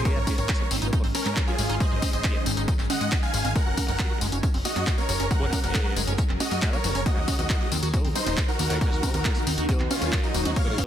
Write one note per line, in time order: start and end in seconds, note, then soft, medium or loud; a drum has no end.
0.00 7.02 C#4 medium
0.05 3.52 D#3 medium
0.05 0.11 G#3 loud
0.05 3.52 G#3 medium
0.05 0.34 A#4 medium
0.05 0.34 C#5 loud
0.05 kick loud
0.05 closed hi-hat medium
0.05 tambourine soft
0.16 0.25 G#1 medium
0.16 0.18 G#3 medium
0.27 0.29 C4 medium
0.27 kick medium
0.27 open hi-hat loud
0.27 tambourine medium
0.27 high conga medium
0.38 0.47 G#1 medium
0.38 0.40 C4 medium
0.38 0.67 A#4 medium
0.38 0.67 C#5 loud
0.38 closed hi-hat medium
0.38 tambourine soft
0.49 0.51 C4 medium
0.49 kick loud
0.49 clap loud
0.49 closed hi-hat medium
0.49 tambourine soft
0.60 0.62 G#3 loud
0.71 0.80 G#1 loud
0.71 0.77 C4 medium
0.71 open hi-hat loud
0.71 tambourine medium
0.82 0.91 G#1 medium
0.82 0.88 D#4 medium
0.82 closed hi-hat medium
0.82 tambourine soft
0.93 0.99 D#4 loud
0.93 kick loud
0.93 closed hi-hat medium
0.93 tambourine soft
1.04 1.13 G#1 medium
1.04 1.08 C4 loud
1.04 open hi-hat medium
1.15 1.17 C4 medium
1.15 1.44 C#4 medium
1.15 1.44 A#4 loud
1.15 open hi-hat loud
1.15 tambourine medium
1.26 1.35 G#2 medium
1.26 1.28 C4 medium
1.26 clap soft
1.26 closed hi-hat medium
1.26 tambourine soft
1.37 1.39 C4 medium
1.37 kick loud
1.37 clap loud
1.37 closed hi-hat medium
1.37 tambourine soft
1.47 1.51 C#4 medium
1.47 1.76 F4 medium
1.47 1.76 G#4 loud
1.47 tambourine soft
1.58 1.68 G#1 medium
1.58 1.62 G#3 medium
1.58 open hi-hat loud
1.58 tambourine medium
1.69 1.78 G#1 medium
1.69 1.75 D#4 medium
1.69 closed hi-hat medium
1.69 tambourine soft
1.80 1.86 G#3 loud
1.80 2.09 C5 medium
1.80 2.09 D#5 loud
1.80 kick loud
1.80 closed hi-hat medium
1.80 tambourine soft
1.91 2.00 G#1 medium
1.91 1.94 G#3 medium
2.02 2.05 C4 medium
2.02 kick medium
2.02 open hi-hat loud
2.02 tambourine medium
2.02 high conga medium
2.13 2.22 G#1 medium
2.13 2.16 C4 medium
2.13 2.42 C5 medium
2.13 2.42 D#5 loud
2.13 closed hi-hat medium
2.13 tambourine soft
2.24 2.27 C4 medium
2.24 kick loud
2.24 clap loud
2.24 closed hi-hat medium
2.24 tambourine soft
2.35 2.37 G#3 loud
2.46 2.55 G#1 medium
2.46 2.52 C4 medium
2.46 open hi-hat loud
2.46 tambourine medium
2.57 2.66 G#1 medium
2.57 2.63 D#4 medium
2.57 closed hi-hat medium
2.57 tambourine soft
2.68 2.74 D#4 loud
2.68 kick loud
2.68 closed hi-hat medium
2.68 tambourine soft
2.79 2.88 G#1 medium
2.79 2.83 C4 loud
2.79 clap soft
2.79 tambourine soft
2.90 2.94 C4 medium
2.90 3.19 D#5 medium
2.90 3.19 F#5 loud
2.90 open hi-hat loud
2.90 tambourine medium
2.90 high conga medium
3.01 3.10 G#2 medium
3.01 3.05 G#3 loud
3.01 closed hi-hat medium
3.01 tambourine soft
3.12 3.16 D#4 medium
3.12 kick loud
3.12 clap loud
3.12 closed hi-hat medium
3.12 tambourine soft
3.23 3.27 G#3 medium
3.23 3.52 F5 medium
3.23 3.52 G#5 loud
3.23 tambourine soft
3.34 3.43 G#1 loud
3.34 3.38 G#3 medium
3.34 open hi-hat loud
3.34 tambourine medium
3.45 3.54 G#1 medium
3.45 3.49 C4 loud
3.45 closed hi-hat medium
3.45 tambourine soft
3.56 7.02 F#3 medium
3.56 3.62 G#3 loud
3.56 7.02 G#4 medium
3.56 8.77 A#4 medium
3.56 3.85 A#4 medium
3.56 3.84 F#5 loud
3.56 kick loud
3.56 closed hi-hat medium
3.56 tambourine soft
3.66 3.75 F#1 medium
3.66 3.69 F#4 medium
3.77 3.80 A#3 medium
3.77 kick medium
3.77 open hi-hat loud
3.77 tambourine medium
3.77 high conga medium
3.88 3.97 F#1 medium
3.88 3.91 A#3 medium
3.88 4.17 A#4 medium
3.88 4.17 F#5 loud
3.88 closed hi-hat medium
3.88 tambourine soft
3.99 4.02 G#3 medium
3.99 kick loud
3.99 clap loud
3.99 closed hi-hat medium
3.99 tambourine soft
4.10 4.13 F#4 loud
4.21 4.30 F#1 loud
4.21 4.27 G#3 medium
4.21 open hi-hat loud
4.21 tambourine medium
4.32 4.41 F#1 medium
4.32 4.38 C#4 medium
4.32 closed hi-hat medium
4.32 tambourine soft
4.43 4.49 C#4 loud
4.43 kick loud
4.43 closed hi-hat medium
4.43 tambourine soft
4.54 4.63 F#1 medium
4.54 4.58 C4 loud
4.54 open hi-hat medium
4.65 4.67 A#3 medium
4.65 4.94 F#4 medium
4.65 4.94 D#5 loud
4.65 open hi-hat loud
4.65 tambourine medium
4.76 4.85 F#2 medium
4.76 4.78 A#3 medium
4.76 clap soft
4.76 closed hi-hat medium
4.76 tambourine soft
4.87 4.89 G#3 medium
4.87 kick loud
4.87 clap loud
4.87 closed hi-hat medium
4.87 tambourine soft
4.98 5.02 A#3 medium
4.98 5.27 A#4 medium
4.98 5.27 C#5 loud
4.98 tambourine soft
5.09 5.18 F#1 loud
5.09 5.13 F#4 medium
5.09 open hi-hat loud
5.09 tambourine medium
5.20 5.29 F#1 medium
5.20 5.26 C#4 medium
5.20 closed hi-hat medium
5.20 tambourine soft
5.31 5.37 G#3 loud
5.31 5.60 A#4 medium
5.31 5.60 F#5 loud
5.31 kick loud
5.31 closed hi-hat medium
5.31 tambourine soft
5.42 5.51 F#1 medium
5.42 5.44 F#4 medium
5.53 5.55 A#3 medium
5.53 kick medium
5.53 open hi-hat loud
5.53 tambourine medium
5.53 high conga medium
5.64 5.73 F#1 medium
5.64 5.66 A#3 medium
5.64 5.93 A#4 medium
5.64 5.93 F#5 loud
5.64 closed hi-hat medium
5.64 tambourine soft
5.75 5.77 G#3 medium
5.75 kick loud
5.75 clap loud
5.75 closed hi-hat medium
5.75 tambourine soft
5.86 5.88 F#4 loud
5.96 6.05 F#1 loud
5.96 6.02 G#3 medium
5.96 open hi-hat loud
5.96 tambourine medium
6.07 6.16 F#1 medium
6.07 6.13 C#4 medium
6.07 closed hi-hat medium
6.07 tambourine soft
6.18 6.24 C#4 loud
6.18 kick loud
6.18 closed hi-hat medium
6.18 tambourine soft
6.29 6.38 F#1 medium
6.29 6.33 C4 loud
6.29 clap soft
6.40 6.43 A#3 medium
6.40 6.69 F#4 medium
6.40 6.69 D#5 loud
6.40 open hi-hat loud
6.40 tambourine medium
6.40 high conga medium
6.51 6.60 F#2 medium
6.51 6.54 A#3 medium
6.51 closed hi-hat medium
6.51 tambourine soft
6.62 6.65 G#3 medium
6.62 kick loud
6.62 clap loud
6.62 closed hi-hat medium
6.62 tambourine soft
6.73 6.77 A#3 medium
6.73 7.02 A#4 medium
6.73 7.02 C#5 loud
6.73 tambourine soft
6.84 6.93 F#1 loud
6.84 6.88 F#4 medium
6.84 open hi-hat loud
6.84 tambourine medium
6.95 7.04 F#1 medium
6.95 7.01 C#4 medium
6.95 closed hi-hat medium
6.95 tambourine soft
7.06 10.53 D#3 medium
7.06 7.12 A#3 loud
7.06 10.53 D#4 medium
7.06 7.35 F#4 medium
7.06 10.53 F#4 medium
7.06 7.35 D#5 loud
7.06 kick loud
7.06 closed hi-hat medium
7.06 tambourine soft
7.17 7.26 D#2 medium
7.17 7.19 A#3 medium
7.28 7.30 C4 medium
7.28 kick medium
7.28 open hi-hat loud
7.28 tambourine medium
7.28 high conga medium
7.39 7.48 D#2 medium
7.39 7.41 C4 medium
7.39 7.68 F#4 medium
7.39 7.68 D#5 loud
7.39 closed hi-hat medium
7.39 tambourine soft
7.50 7.52 C4 medium
7.50 kick loud
7.50 clap loud
7.50 closed hi-hat medium
7.50 tambourine soft
7.61 7.63 A#3 loud
7.72 7.81 D#2 loud
7.72 7.78 C4 medium
7.72 open hi-hat loud
7.72 tambourine medium
7.83 7.92 D#2 medium
7.83 7.89 F#4 medium
7.83 closed hi-hat medium
7.83 tambourine soft
7.94 8.00 F#4 loud
7.94 kick loud
7.94 closed hi-hat medium
7.94 tambourine soft
8.05 8.13 D#2 medium
8.05 8.08 C4 loud
8.05 open hi-hat medium
8.15 8.18 C4 medium
8.15 8.44 D#4 medium
8.15 8.44 C5 loud
8.15 open hi-hat loud
8.15 tambourine medium
8.26 8.35 D#1 medium
8.26 8.29 C4 medium
8.26 clap soft
8.26 closed hi-hat medium
8.26 tambourine soft
8.37 8.40 C4 medium
8.37 kick loud
8.37 clap loud
8.37 closed hi-hat medium
8.37 tambourine soft
8.48 8.52 D#4 medium
8.48 8.77 F#4 medium
8.48 8.77 A#4 loud
8.48 tambourine soft
8.59 8.68 D#2 loud
8.59 8.63 A#3 medium
8.59 open hi-hat loud
8.59 tambourine medium
8.70 8.79 D#2 medium
8.70 8.76 F#4 medium
8.70 closed hi-hat medium
8.70 tambourine soft
8.81 8.87 A#3 loud
8.81 9.10 F#4 medium
8.81 9.10 A#4 loud
8.81 10.55 C5 medium
8.81 kick loud
8.81 closed hi-hat medium
8.81 tambourine soft
8.92 9.01 D#2 medium
8.92 8.94 A#3 medium
9.03 9.05 C4 medium
9.03 kick medium
9.03 open hi-hat loud
9.03 tambourine medium
9.03 high conga medium
9.14 9.23 D#2 medium
9.14 9.16 C4 medium
9.14 9.43 F#4 medium
9.14 9.43 A#4 loud
9.14 closed hi-hat medium
9.14 tambourine soft
9.25 9.27 C4 medium
9.25 kick loud
9.25 clap loud
9.25 closed hi-hat medium
9.25 tambourine soft
9.36 9.38 A#3 loud
9.36 tambourine soft
9.47 9.56 D#2 loud
9.47 9.53 C4 medium
9.47 open hi-hat loud
9.47 tambourine medium
9.58 9.67 D#2 medium
9.58 9.64 F#4 medium
9.58 closed hi-hat medium
9.58 tambourine soft
9.69 9.75 F#4 loud
9.69 kick loud
9.69 closed hi-hat medium
9.69 tambourine soft
9.80 9.89 D#2 medium
9.80 9.84 C4 loud
9.80 clap soft
9.91 9.93 C4 medium
9.91 10.20 C#4 medium
9.91 10.20 F4 medium
9.91 open hi-hat loud
9.91 tambourine medium
9.91 high conga medium
10.02 10.11 D#2 medium
10.02 10.04 C4 medium
10.02 closed hi-hat medium
10.02 tambourine soft
10.13 10.15 C4 medium
10.13 kick loud
10.13 clap loud
10.13 open hi-hat medium
10.13 tambourine soft
10.23 10.52 F#3 medium
10.23 10.27 D#4 medium
10.23 10.52 D#4 loud
10.23 tambourine soft
10.34 10.43 D#1 loud
10.34 10.38 A#3 medium
10.34 open hi-hat loud
10.34 tambourine medium
10.45 10.54 D#2 medium
10.45 10.51 F#4 medium
10.45 closed hi-hat medium
10.45 tambourine soft
10.45 high conga medium
10.56 10.62 A#3 loud
10.56 10.84 C#5 medium
10.56 10.84 F5 loud
10.56 kick loud
10.56 closed hi-hat medium
10.56 crash medium
10.56 tambourine soft
10.67 10.76 A#1 medium
10.67 10.70 A#3 medium
10.78 10.81 C4 medium
10.78 kick medium
10.78 open hi-hat loud
10.78 tambourine medium
10.78 high conga medium